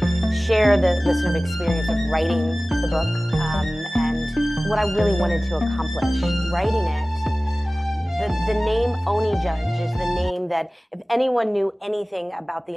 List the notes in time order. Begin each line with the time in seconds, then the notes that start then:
0.02 D2 F3 A6
0.23 A3
0.33 A#6
0.43 D#2 A6
0.54 D2
0.64 D2 C4
0.85 A6
1.06 D4 G6
1.26 F3
1.37 F2
1.47 F6
1.52 D2
1.68 A#1 F3 A6
1.88 A3
1.99 A#6
2.09 A6
2.19 F2
2.30 A#3
2.50 A6
2.71 A#1 D4 G6
2.92 F3 F6
3.02 A#2
3.33 D#1 D#3 A6
3.54 D#2 G3
3.64 D#1 A#6
3.75 A6
3.95 D#1 A#3
4.16 A6
4.37 D4 G6
4.57 D#3
4.78 D#2 F6
4.88 D#1
4.99 C2 F3 A6
5.20 G3
5.30 A#6
5.40 A6
5.61 A#3
5.81 A6
6.02 C2 C4 G6
6.23 F3 F6
6.64 D2 A5
6.95 A#5
7.06 D#2 A5
7.16 D2
7.26 D2
7.47 A5
7.68 G5
7.99 F2
8.09 F5
8.14 D2
8.30 A#1 A5
8.61 A#5
8.71 A5
8.81 F2
9.12 A5
9.33 A#1 G5
9.54 F5
9.64 A#2
9.95 D#1 A5
10.16 D#2
10.26 D#1 A#5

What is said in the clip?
share the, the sort of experience of writing the book um, and what I really wanted to accomplish. Writing it the, the name Oney Judge is the name that, if anyone knew anything about the